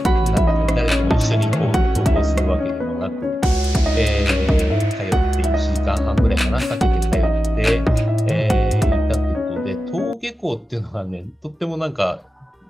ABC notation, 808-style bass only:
X:1
M:4/4
L:1/16
Q:1/4=142
K:C#m
V:1 name="808-style bass" clef=bass
A,,,3 A,,,6- A,,, A,,4 E, A,, | A,,,2 A,, C,,4- C,, z8 | C,,3 C,,4- C,, B,,, C,, C,,2 G,,2 z2 | C,,8- C,,2 C,,2 B,,,2 z2 |
A,,,3 A,,,6- A,,, A,,4 E, A,, | A,,,2 A,, C,,4- C,, z8 |]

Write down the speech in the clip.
なんていうの、誰とも一緒にこう登校するわけでもなく、えー通って1時間半ぐらいかな、かけて通って、えーいたっていうことで、登下校っていうのがね、とってもなんか、